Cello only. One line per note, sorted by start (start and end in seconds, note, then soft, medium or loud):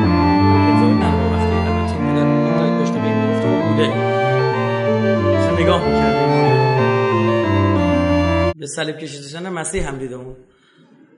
0.05 0.36 F2 medium
0.37 0.69 G2 medium
0.69 1.01 A2 medium
1.02 1.97 F2 medium
1.99 2.45 D3 medium
2.49 2.65 E3 medium
2.64 2.98 F3 medium
2.96 3.43 A2 medium
3.43 3.50 A#2 medium
3.60 3.91 A2 medium
3.91 4.22 A#2 medium
4.23 4.54 C3 medium
4.54 4.88 A#2 medium
4.87 5.20 A2 medium
5.19 5.50 G2 medium
5.51 5.82 F2 medium
5.83 6.14 D2 medium
6.15 6.49 D3 medium
6.47 6.81 C3 medium
6.79 7.11 A#2 medium
7.11 7.43 A2 medium
7.45 7.79 G2 medium
7.77 8.53 F2 medium